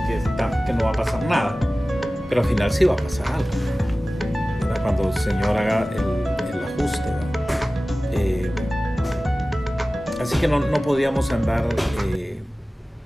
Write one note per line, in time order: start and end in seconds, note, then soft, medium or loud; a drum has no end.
0.00 0.21 A1 loud
0.00 1.59 E3 medium
0.00 0.22 A3 medium
0.00 1.59 A3 medium
0.00 0.22 B3 medium
0.00 3.76 B3 medium
0.00 0.22 E4 medium
0.00 0.22 B4 medium
0.00 0.27 A5 loud
0.00 impact medium
0.12 0.22 B4 medium
0.24 0.47 B1 medium
0.24 0.50 A3 medium
0.24 0.50 B3 medium
0.24 0.50 E4 medium
0.24 0.50 B4 medium
0.24 0.52 E5 loud
0.24 kick medium
0.24 high conga medium
0.24 low conga medium
0.24 shaker medium
0.39 0.49 B4 medium
0.39 finger snap medium
0.39 cross-stick loud
0.39 high conga medium
0.39 shaker medium
0.52 0.86 C#2 loud
0.52 0.78 F#5 loud
0.52 kick loud
0.52 low conga medium
0.52 shaker medium
0.67 high conga medium
0.80 0.91 A4 medium
0.80 1.36 E5 loud
0.80 finger snap medium
0.80 kick medium
0.80 cross-stick medium
0.80 shaker medium
0.94 1.16 B1 medium
0.94 finger snap medium
0.94 cross-stick medium
0.94 shaker medium
1.07 finger snap medium
1.07 cross-stick loud
1.07 clap loud
1.07 shaker medium
1.21 1.31 B4 medium
1.21 high conga medium
1.34 1.54 A3 medium
1.34 1.54 B3 medium
1.34 1.54 E4 medium
1.34 1.54 B4 medium
1.34 1.45 C#5 medium
1.34 1.91 D5 loud
1.34 open hi-hat medium
1.34 high conga medium
1.34 shaker medium
1.49 shaker medium
1.61 1.95 B1 loud
1.61 3.77 D3 medium
1.61 1.81 F#3 medium
1.61 1.81 C#4 medium
1.61 1.81 D4 medium
1.61 1.81 B4 loud
1.61 3.77 C#5 medium
1.61 kick loud
1.61 shaker medium
1.89 2.00 B4 medium
1.89 2.43 C#5 loud
1.89 shaker medium
2.02 2.40 F#3 medium
2.02 2.40 C#4 medium
2.02 2.40 D4 medium
2.02 2.40 B4 medium
2.02 2.13 C#5 medium
2.02 finger snap medium
2.02 cross-stick loud
2.02 high conga medium
2.02 shaker medium
2.16 shaker medium
2.31 2.40 B4 medium
2.42 2.66 C#2 loud
2.42 2.68 F#3 medium
2.42 2.68 C#4 medium
2.42 2.69 D4 medium
2.42 2.69 B4 medium
2.42 3.49 C#5 medium
2.42 kick medium
2.42 high conga medium
2.42 low conga medium
2.42 shaker medium
2.57 2.67 B4 medium
2.57 finger snap medium
2.57 cross-stick loud
2.57 high conga medium
2.57 shaker medium
2.70 3.04 D2 loud
2.70 kick loud
2.70 low conga medium
2.70 shaker medium
2.85 high conga medium
2.98 3.09 A4 medium
2.98 finger snap medium
2.98 cross-stick medium
2.98 shaker medium
3.12 3.23 C#2 loud
3.12 shaker medium
3.25 3.47 B1 medium
3.25 clap loud
3.25 shaker medium
3.39 3.49 B4 medium
3.39 high conga medium
3.52 3.75 B1 medium
3.52 3.72 F#3 medium
3.52 3.72 C#4 medium
3.52 3.72 D4 medium
3.52 3.72 B4 medium
3.52 open hi-hat medium
3.52 high conga medium
3.52 shaker medium
3.67 3.77 C#5 medium
3.67 shaker medium
3.79 4.57 A1 loud
3.79 5.96 E3 medium
3.79 3.99 A3 medium
3.79 5.96 A3 medium
3.79 3.99 B3 medium
3.79 12.15 B3 medium
3.79 3.99 E4 medium
3.79 3.99 B4 loud
3.79 kick loud
3.79 shaker medium
4.07 4.18 B4 medium
4.07 shaker medium
4.21 4.58 A3 medium
4.21 4.58 B3 medium
4.21 4.58 E4 medium
4.21 4.58 B4 medium
4.21 4.31 C#5 medium
4.21 finger snap medium
4.21 cross-stick loud
4.21 high conga medium
4.21 shaker medium
4.34 4.64 A5 loud
4.34 shaker medium
4.49 4.58 B4 medium
4.60 4.84 B1 loud
4.60 4.86 A3 medium
4.60 4.87 B3 medium
4.60 4.87 E4 medium
4.60 4.87 B4 medium
4.60 5.18 E5 loud
4.60 kick medium
4.60 high conga medium
4.60 low conga medium
4.60 shaker medium
4.75 4.86 B4 medium
4.75 finger snap medium
4.75 cross-stick loud
4.75 high conga medium
4.75 shaker medium
4.89 5.22 C#2 loud
4.89 kick loud
4.89 low conga medium
4.89 shaker medium
5.03 high conga medium
5.16 5.27 A4 medium
5.16 5.73 F#5 loud
5.16 finger snap medium
5.16 kick medium
5.16 cross-stick medium
5.16 shaker medium
5.30 5.52 B1 medium
5.30 finger snap medium
5.30 cross-stick medium
5.30 shaker medium
5.43 finger snap medium
5.43 cross-stick loud
5.43 clap loud
5.43 shaker medium
5.58 5.68 B4 medium
5.58 high conga medium
5.70 5.90 A3 medium
5.70 5.90 B3 medium
5.70 5.90 E4 medium
5.70 5.90 B4 medium
5.70 5.82 C#5 medium
5.70 6.00 E5 loud
5.70 open hi-hat medium
5.70 high conga medium
5.70 shaker medium
5.85 shaker medium
5.97 6.32 B1 loud
5.97 8.14 D3 medium
5.97 6.17 F#3 loud
5.97 6.17 C#4 medium
5.97 6.18 D4 medium
5.97 6.18 B4 loud
5.97 8.14 C#5 medium
5.97 6.27 D5 loud
5.97 low conga medium
5.97 shaker medium
6.25 6.36 B4 medium
6.25 6.52 E5 medium
6.25 shaker medium
6.39 6.76 F#3 medium
6.39 6.76 C#4 medium
6.39 6.76 D4 medium
6.39 6.77 B4 medium
6.39 6.49 C#5 medium
6.39 finger snap medium
6.39 cross-stick loud
6.39 high conga medium
6.39 shaker medium
6.52 6.65 F#5 medium
6.52 shaker medium
6.67 6.77 B4 medium
6.79 7.02 C#2 loud
6.79 7.05 F#3 medium
6.79 7.05 C#4 medium
6.79 7.05 D4 medium
6.79 7.05 B4 medium
6.79 7.31 F#5 loud
6.79 open hi-hat medium
6.79 high conga medium
6.79 low conga medium
6.79 shaker medium
6.93 7.04 B4 medium
6.93 finger snap medium
6.93 cross-stick loud
6.93 high conga medium
6.93 shaker medium
7.07 7.41 D2 medium
7.07 low conga medium
7.07 shaker medium
7.22 high conga medium
7.34 7.45 A4 medium
7.34 7.85 E5 medium
7.34 finger snap medium
7.34 cross-stick medium
7.34 shaker medium
7.48 7.59 C#2 loud
7.48 shaker medium
7.61 7.84 B1 medium
7.61 finger snap medium
7.61 cross-stick loud
7.61 clap loud
7.61 shaker medium
7.76 7.86 B4 medium
7.76 high conga medium
7.88 8.11 B1 medium
7.88 8.08 F#3 medium
7.88 8.08 C#4 medium
7.88 8.08 D4 medium
7.88 8.09 B4 medium
7.88 open hi-hat medium
7.88 high conga medium
7.88 shaker medium
8.03 8.13 C#5 medium
8.03 shaker medium
8.15 8.94 A1 loud
8.15 10.32 E3 medium
8.15 8.35 A3 medium
8.15 10.32 A3 medium
8.15 8.36 B3 medium
8.15 8.36 E4 medium
8.15 8.36 B4 loud
8.15 kick loud
8.15 shaker medium
8.43 8.54 B4 medium
8.43 shaker medium
8.57 8.94 A3 medium
8.57 8.95 B3 medium
8.57 8.95 E4 medium
8.57 8.95 B4 medium
8.57 8.67 C#5 medium
8.57 finger snap medium
8.57 cross-stick loud
8.57 high conga medium
8.57 shaker medium
8.70 9.00 A5 loud
8.70 shaker medium
8.85 8.95 B4 medium
8.97 9.20 B1 loud
8.97 9.23 A3 medium
8.97 9.23 B3 medium
8.97 9.23 E4 medium
8.97 9.23 B4 medium
8.97 9.27 E5 loud
8.97 kick medium
8.97 high conga medium
8.97 low conga medium
8.97 shaker medium
9.12 9.22 B4 medium
9.12 finger snap medium
9.12 cross-stick loud
9.12 high conga medium
9.12 shaker medium
9.25 9.59 C#2 loud
9.25 9.55 F#5 loud
9.25 kick loud
9.25 low conga medium
9.25 shaker medium
9.40 high conga medium
9.52 9.63 A4 medium
9.52 10.09 E5 loud
9.52 finger snap medium
9.52 kick medium
9.52 cross-stick loud
9.52 shaker medium
9.66 9.89 B1 medium
9.66 finger snap medium
9.66 cross-stick medium
9.66 shaker medium
9.80 finger snap medium
9.80 cross-stick loud
9.80 clap loud
9.80 shaker medium
9.94 10.04 B4 medium
9.94 high conga medium
10.06 10.26 A3 medium
10.06 10.27 B3 medium
10.06 10.27 E4 medium
10.06 10.27 B4 medium
10.06 10.18 C#5 medium
10.06 10.64 D5 loud
10.06 open hi-hat medium
10.06 high conga medium
10.06 shaker medium
10.21 shaker medium
10.34 10.68 B1 loud
10.34 12.15 D3 medium
10.34 10.54 F#3 medium
10.34 10.54 C#4 medium
10.34 10.54 D4 medium
10.34 10.54 B4 loud
10.34 12.15 C#5 medium
10.34 kick loud
10.34 shaker medium
10.61 10.72 B4 medium
10.61 11.16 C#5 loud
10.61 shaker medium
10.75 11.13 F#3 medium
10.75 11.13 C#4 medium
10.75 11.13 D4 medium
10.75 11.13 B4 medium
10.75 10.86 C#5 medium
10.75 finger snap medium
10.75 cross-stick loud
10.75 high conga medium
10.75 shaker medium
10.88 shaker medium
11.03 11.13 B4 medium
11.15 11.38 C#2 loud
11.15 11.41 F#3 medium
11.15 11.41 C#4 medium
11.15 11.41 D4 medium
11.15 11.41 B4 medium
11.15 12.15 C#5 medium
11.15 kick loud
11.15 high conga medium
11.15 low conga medium
11.15 shaker medium
11.30 11.40 B4 medium
11.30 finger snap medium
11.30 cross-stick loud
11.30 high conga medium
11.30 shaker medium
11.43 11.77 D2 loud
11.43 kick medium
11.43 low conga medium
11.43 shaker medium
11.58 high conga medium
11.71 11.81 A4 medium
11.71 finger snap medium
11.71 cross-stick loud
11.71 shaker medium
11.85 11.95 C#2 loud
11.85 shaker medium
11.98 12.15 B1 medium
11.98 clap loud
11.98 shaker medium
12.12 12.15 B4 medium
12.12 high conga medium